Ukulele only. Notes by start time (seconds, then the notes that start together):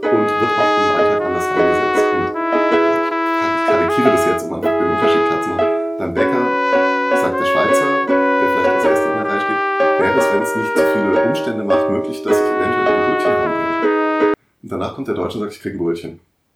0.03 D#4 G#4 B4 D#5
0.60 D#4 G#4 D#5
0.99 D#4 G#4 D#5
1.56 D#4 G#4 B4 D#5
1.95 D#4 G#4 B4 D#5
2.52 D#4 G#4 D#5
2.72 E4 G#4 B4 E5
3.68 E4 G#4 E5
4.05 E4 G#4 E5
4.63 E4 G#4 B4 E5
5.01 E4 G#4 B4 E5
5.59 E4 G#4 E5
6.16 C#4 F#4 B4 C#5
6.73 C#4 F#4 C#5
7.11 C#4 F#4 C#5
7.68 C#4 F#4 B4 C#5
8.07 C#4 F#4 B4 C#5
8.64 C#4 F#4 C#5
8.83 D#4 G4 A#4 C#5
9.80 D#4 G4 C#5
10.17 D#4 G4 C#5
10.75 D#4 G4 A#4 C#5
11.13 D#4 G4 A#4 C#5
11.70 D#4 G4 C#5
12.28 D#4 G#4 B4 D#5
12.86 D#4 G#4 D#5
13.25 G#4 D#5
13.82 D#4 G#4 B4 D#5
14.20 D#4 G#4 B4 D#5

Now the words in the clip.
und wird auch im Alltag anders eingesetzt. Und also ich, ich karikiere das jetzt, um einfach den Unterschied klar zu machen. Beim Bäcker sagt der Schweizer, der vielleicht als Erster in der Reihe steht, wäre es, wenn es nicht zu viele Umstände macht, möglich, dass ich eventuell ein Brötchen haben könnte. Und danach kommt der Deutsche und sagt, ich kriege ein Brötchen.